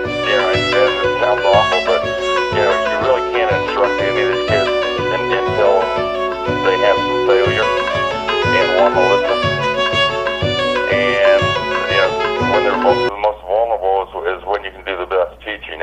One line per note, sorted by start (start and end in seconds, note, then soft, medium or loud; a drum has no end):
0.03 0.39 B2 medium
0.03 0.53 F#3 medium
0.03 0.39 D4 medium
0.03 0.39 F#4 medium
0.03 0.36 B4 medium
0.03 0.35 D5 medium
0.03 0.25 D5 medium
0.03 bodhran medium
0.23 0.41 C#5 loud
0.37 0.53 D4 soft
0.37 0.54 F#4 soft
0.37 0.53 B4 soft
0.37 0.54 D5 medium
0.37 0.55 D5 loud
0.37 bodhran medium
0.53 0.87 B2 medium
0.53 0.86 F#3 medium
0.53 0.87 D4 medium
0.53 0.88 F#4 medium
0.53 0.88 B4 medium
0.53 0.74 E5 loud
0.53 0.62 E5 medium
0.53 bodhran medium
0.71 0.86 D5 medium
0.71 0.88 D5 loud
0.71 bodhran medium
0.86 1.03 F#3 medium
0.86 1.03 D4 medium
0.86 1.02 F#4 medium
0.86 1.01 B4 medium
0.86 1.05 C#5 medium
0.86 1.04 C#5 medium
0.86 bodhran medium
1.02 1.38 B2 medium
1.02 1.52 F#3 medium
1.02 1.37 D4 medium
1.02 1.37 F#4 medium
1.02 1.48 B4 medium
1.02 1.35 B4 medium
1.02 1.37 B4 medium
1.02 bodhran medium
1.36 1.53 D4 soft
1.36 1.53 F#4 soft
1.36 1.52 B4 soft
1.36 1.55 D5 medium
1.36 bodhran medium
1.52 1.85 A3 medium
1.52 1.86 C#4 medium
1.52 1.88 F#4 medium
1.52 1.87 A4 medium
1.52 1.69 C#5 medium
1.52 1.74 C#5 loud
1.52 bodhran medium
1.71 1.85 E5 medium
1.71 1.86 E5 loud
1.71 bodhran medium
1.86 2.02 A3 medium
1.86 2.02 C#4 medium
1.86 2.03 F#4 medium
1.86 2.02 A4 medium
1.86 2.01 D5 medium
1.86 bodhran medium
2.01 2.38 F#4 medium
2.01 2.35 A4 medium
2.01 2.17 C#5 medium
2.01 2.19 C#5 medium
2.01 bodhran medium
2.05 2.37 A3 soft
2.05 2.37 C#4 medium
2.19 2.36 C#5 medium
2.19 2.39 C#5 loud
2.35 2.50 C#4 soft
2.35 2.51 F#4 soft
2.35 2.51 A4 soft
2.35 2.52 B4 medium
2.35 2.54 B4 medium
2.35 bodhran medium
2.51 2.83 A3 medium
2.51 2.85 C#4 medium
2.51 2.86 F#4 medium
2.51 2.70 A4 medium
2.51 2.72 A4 loud
2.51 2.86 A4 medium
2.51 bodhran medium
2.68 2.83 C#5 medium
2.68 2.86 C#5 medium
2.68 bodhran medium
2.84 3.00 A3 medium
2.84 3.01 C#4 medium
2.84 3.00 F#4 medium
2.84 2.99 A4 medium
2.84 3.01 B4 medium
2.84 3.00 B4 medium
2.84 bodhran medium
2.99 3.35 A3 medium
2.99 3.35 C#4 medium
2.99 3.35 F#4 medium
2.99 3.35 A4 medium
2.99 3.32 A4 medium
2.99 bodhran medium
3.33 3.50 C#4 soft
3.33 3.50 F#4 medium
3.33 3.51 F#4 medium
3.33 3.49 F#4 soft
3.33 3.49 A4 soft
3.33 bodhran medium
3.48 3.83 B2 medium
3.48 3.82 F#3 medium
3.48 3.83 D4 medium
3.48 3.85 F#4 medium
3.48 3.68 B4 medium
3.48 3.66 B4 loud
3.48 3.84 B4 medium
3.48 bodhran medium
3.67 3.74 A4 medium
3.67 3.83 A4 medium
3.67 bodhran medium
3.83 3.99 F#3 soft
3.83 3.98 D4 medium
3.83 3.97 F#4 medium
3.83 4.00 B4 medium
3.83 3.97 B4 medium
3.83 bodhran medium
3.97 4.34 B2 soft
3.97 4.47 F#3 medium
3.97 4.33 D4 medium
3.97 4.33 F#4 medium
3.97 4.31 B4 medium
3.97 4.30 D5 medium
3.97 4.17 D5 medium
3.97 bodhran medium
4.15 4.32 C#5 medium
4.32 4.47 D4 soft
4.32 4.47 F#4 soft
4.32 4.48 B4 soft
4.32 4.47 D5 medium
4.32 4.49 D5 medium
4.32 bodhran medium
4.47 4.82 B2 medium
4.47 4.80 F#3 medium
4.47 4.80 D4 medium
4.47 4.82 F#4 medium
4.47 4.82 B4 medium
4.47 4.67 E5 medium
4.47 bodhran medium
4.66 4.83 D5 loud
4.66 4.99 D5 medium
4.66 bodhran medium
4.80 4.97 F#3 medium
4.80 4.96 D4 medium
4.80 4.96 F#4 medium
4.80 4.94 B4 medium
4.80 4.98 C#5 medium
4.80 bodhran medium
4.96 5.32 B2 medium
4.96 5.45 F#3 medium
4.96 5.31 D4 medium
4.96 5.31 F#4 medium
4.96 5.28 B4 medium
4.96 5.32 B4 medium
4.96 bodhran medium
5.30 5.46 D4 soft
5.30 5.47 F#4 medium
5.30 5.46 F#4 medium
5.30 5.46 F#4 soft
5.30 5.47 B4 medium
5.30 bodhran medium
5.45 5.79 A3 medium
5.45 5.80 C#4 medium
5.45 5.82 F#4 medium
5.45 5.81 A4 medium
5.45 5.66 B4 medium
5.45 5.64 B4 medium
5.45 bodhran medium
5.65 5.81 A4 medium
5.65 5.98 A4 medium
5.80 5.97 A3 medium
5.80 5.96 C#4 medium
5.80 5.96 F#4 medium
5.80 5.95 A4 medium
5.80 5.97 B4 medium
5.80 bodhran soft
5.96 6.31 A3 medium
5.96 6.31 C#4 medium
5.96 6.31 F#4 medium
5.96 6.30 A4 medium
5.96 6.16 D5 medium
5.96 6.15 D5 medium
5.96 bodhran medium
6.14 6.31 C#5 medium
6.14 6.29 C#5 medium
6.29 6.47 F#4 soft
6.29 6.46 A4 medium
6.29 6.45 A4 medium
6.29 6.47 A4 soft
6.29 bodhran soft
6.33 6.47 C#4 soft
6.45 6.80 B2 medium
6.45 6.80 F#3 medium
6.45 6.81 D4 medium
6.45 6.83 F#4 medium
6.45 7.27 B4 medium
6.45 7.26 B4 medium
6.45 bodhran medium
6.49 6.82 B4 medium
6.65 bodhran soft
6.80 6.96 F#3 soft
6.80 6.96 D4 medium
6.80 6.96 F#4 medium
6.80 6.95 B4 medium
6.96 7.31 B2 medium
6.96 7.46 F#3 medium
6.96 7.30 D4 medium
6.96 7.31 F#4 medium
6.96 7.29 B4 medium
6.96 bodhran medium
7.28 7.46 B4 soft
7.28 7.46 D5 medium
7.32 7.47 D4 soft
7.32 7.47 F#4 soft
7.44 7.63 F#2 medium
7.44 7.64 C#3 medium
7.44 7.64 F#3 medium
7.44 7.64 A3 medium
7.44 7.64 C#4 medium
7.44 7.63 G#4 medium
7.44 7.63 C#5 loud
7.44 7.91 C#5 medium
7.44 bodhran medium
7.62 7.79 A3 soft
7.62 7.80 C#4 soft
7.62 7.80 G#4 soft
7.62 7.78 B4 loud
7.62 bodhran soft
7.67 7.77 F#3 soft
7.77 7.94 F#3 medium
7.77 7.94 A3 medium
7.77 7.89 C#5 medium
7.77 bodhran medium
7.81 7.94 C#4 medium
7.81 7.93 G#4 medium
7.87 7.94 D5 medium
7.87 bodhran medium
7.93 8.13 F#2 medium
7.93 8.13 C#3 medium
7.93 8.10 F#3 soft
7.93 8.12 A3 medium
7.93 8.13 C#4 medium
7.93 8.13 G#4 medium
7.93 8.12 C#5 medium
7.93 8.13 C#5 medium
7.93 bodhran medium
8.11 8.28 F#3 medium
8.11 8.29 A3 medium
8.11 8.28 C#4 medium
8.11 8.29 A4 loud
8.11 8.29 A4 medium
8.11 bodhran soft
8.15 8.28 G#4 medium
8.28 8.45 A3 soft
8.28 8.45 C#4 soft
8.28 8.43 G#4 medium
8.28 8.44 G#4 medium
8.28 bodhran medium
8.32 8.44 F#3 soft
8.42 8.62 B2 medium
8.42 8.63 F#3 medium
8.42 8.63 B3 medium
8.42 8.62 D4 medium
8.42 8.63 B4 loud
8.42 8.75 B4 medium
8.42 bodhran medium
8.46 8.60 F#4 medium
8.61 8.77 B3 soft
8.61 8.78 D4 soft
8.61 8.78 F#4 medium
8.61 8.79 G#4 medium
8.61 bodhran soft
8.77 8.93 F#3 medium
8.77 8.93 B3 medium
8.77 8.93 D4 medium
8.77 8.92 F#4 medium
8.77 8.92 A4 medium
8.77 8.94 A4 medium
8.77 bodhran medium
8.86 bodhran medium
8.92 9.12 B2 medium
8.92 9.09 F#3 medium
8.92 9.11 B3 medium
8.92 9.12 D4 medium
8.92 9.11 F#4 medium
8.92 9.24 B4 loud
8.92 9.26 B4 loud
8.92 bodhran medium
9.11 9.27 F#3 medium
9.11 9.28 B3 medium
9.11 9.28 D4 medium
9.11 9.26 F#4 medium
9.22 9.28 C#5 medium
9.22 9.41 D5 medium
9.22 9.27 E5 medium
9.27 9.43 D4 soft
9.27 9.43 F#4 medium
9.27 9.44 D5 medium
9.27 bodhran medium
9.31 9.43 B3 soft
9.41 9.61 F#2 medium
9.41 9.61 C#3 medium
9.41 9.61 F#3 medium
9.41 9.61 A3 medium
9.41 9.60 C#4 medium
9.41 9.59 G#4 medium
9.41 9.60 C#5 medium
9.41 9.60 C#5 loud
9.41 bodhran medium
9.58 9.77 C#4 soft
9.58 9.76 G#4 medium
9.58 9.74 B4 medium
9.58 9.75 B4 medium
9.62 9.75 F#3 soft
9.62 9.76 A3 soft
9.62 bodhran soft
9.75 9.92 F#3 medium
9.75 9.92 A3 medium
9.75 9.91 C#4 medium
9.75 9.89 C#5 loud
9.75 9.91 C#5 loud
9.79 9.91 G#4 medium
9.86 bodhran medium
9.91 10.11 F#2 medium
9.91 10.11 C#3 medium
9.91 10.08 F#3 medium
9.91 10.10 A3 medium
9.91 10.10 C#4 medium
9.91 10.10 G#4 medium
9.91 10.23 C#5 loud
9.91 10.09 C#5 loud
9.91 bodhran medium
10.10 10.26 F#3 medium
10.10 10.26 A3 medium
10.10 10.25 C#4 medium
10.10 10.24 G#4 medium
10.10 10.27 A4 medium
10.10 bodhran soft
10.24 10.41 F#3 soft
10.24 10.42 A3 soft
10.24 10.42 C#4 soft
10.24 10.42 G#4 soft
10.24 10.42 C#5 medium
10.24 bodhran medium
10.41 10.60 B2 medium
10.41 10.60 F#3 medium
10.41 10.60 B3 medium
10.41 10.61 D4 medium
10.41 10.59 F#4 medium
10.41 10.60 D5 loud
10.41 10.58 D5 medium
10.41 bodhran medium
10.59 10.76 D4 medium
10.59 10.76 F#4 soft
10.59 10.76 C#5 loud
10.59 10.76 C#5 medium
10.59 bodhran soft
10.64 10.76 B3 soft
10.74 10.91 F#3 soft
10.74 10.91 B3 medium
10.74 10.91 D4 soft
10.74 10.91 B4 medium
10.74 bodhran medium
10.79 10.90 F#4 medium
10.89 11.08 F#3 medium
10.89 11.09 B3 medium
10.89 11.10 D4 medium
10.89 11.09 F#4 medium
10.89 11.20 D5 medium
10.89 11.23 D5 medium
10.89 bodhran medium
10.94 11.10 B2 medium
11.09 11.25 F#3 medium
11.09 11.25 B3 medium
11.09 11.26 D4 medium
11.09 11.24 F#4 medium
11.09 bodhran soft
11.21 11.40 D5 medium
11.21 11.41 D5 medium
11.25 11.42 B3 soft
11.25 11.42 D4 soft
11.25 11.41 F#4 soft
11.25 bodhran medium
11.38 11.59 F#2 medium
11.38 11.59 C#3 medium
11.38 11.59 F#3 medium
11.38 11.59 A3 medium
11.38 11.57 C#5 loud
11.38 11.58 C#5 medium
11.38 bodhran medium
11.43 11.59 C#4 medium
11.43 11.58 G#4 medium
11.55 11.75 G#4 medium
11.55 11.72 B4 medium
11.59 11.74 F#3 soft
11.59 11.74 A3 soft
11.59 11.75 C#4 medium
11.59 11.92 B4 medium
11.59 bodhran soft
11.71 11.90 F#3 medium
11.71 11.86 C#5 medium
11.75 11.91 A3 medium
11.75 11.90 C#4 medium
11.75 11.89 G#4 medium
11.75 bodhran medium
11.87 12.08 G#4 medium
11.87 12.05 C#5 loud
11.87 12.07 C#5 medium
11.87 bodhran medium
11.91 12.10 F#2 soft
11.91 12.09 C#3 medium
11.91 12.07 F#3 medium
11.91 12.08 A3 medium
11.91 12.09 C#4 medium
12.04 12.21 A4 loud
12.08 12.24 F#3 medium
12.08 12.24 A3 medium
12.08 12.23 C#4 medium
12.08 12.22 G#4 medium
12.08 12.25 A4 medium
12.08 bodhran soft
12.19 12.38 G#4 medium
12.19 12.39 G#4 soft
12.24 12.38 F#3 soft
12.24 12.39 A3 soft
12.24 12.40 C#4 soft
12.24 12.40 G#4 medium
12.24 bodhran medium
12.36 12.57 B2 medium
12.36 12.57 F#3 medium
12.36 12.58 B3 medium
12.36 12.55 B4 loud
12.36 12.58 B4 medium
12.41 12.57 D4 medium
12.41 12.55 F#4 medium
12.41 bodhran medium
12.53 12.73 F#4 medium
12.53 12.71 G#4 medium
12.57 12.73 B3 soft
12.57 12.73 D4 soft
12.57 12.72 G#4 medium
12.57 bodhran soft
12.69 12.89 F#3 medium
12.69 12.83 A4 medium
12.69 12.90 A4 medium
12.74 12.88 B3 medium
12.74 12.88 D4 medium
12.74 12.87 F#4 medium
12.74 bodhran medium
12.82 13.09 B4 loud
12.82 bodhran medium
12.88 13.08 B2 medium
12.88 13.04 F#3 medium
12.88 13.05 B3 medium
12.88 13.06 D4 medium
12.88 13.07 F#4 medium
12.88 13.07 B4 medium
12.88 bodhran medium
13.05 13.09 F#3 medium